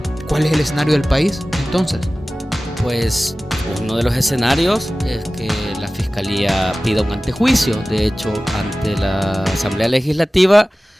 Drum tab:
HH |xxxxxxxxx-xxxxxx|x-xxxxxxx-xxx-xx|x-xxxxxxx-xxx-xx|x-xxxxxxx-xxx-xx|
CP |----x-x-----x---|----x-x-----x---|----x-------x---|----x-x-----x---|
SD |----oo------o---|----o-------o---|----o-------o---|----o-------o---|
T1 |------------oo--|----------------|----------------|----------------|
T2 |---------------o|----------------|----------------|----------------|
CG |-----o-o--o----o|-----o-------o--|-----o-o--o-----|-----o-------o--|
BD |o---o---o---o---|o---o---o---o---|o---o---o---o---|o---o---o---o---|

HH |x-xxxxxxx-xxxxxx|
CP |----x-------x---|
SD |----o-------o---|
T1 |----------------|
T2 |----------------|
CG |-----o-o--o-----|
BD |o---o---o---o---|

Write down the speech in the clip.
¿cuál es el escenario del país entonces? Pues uno de los escenarios es que la Fiscalía pida un antejuicio. De hecho, ante la Asamblea Legislativa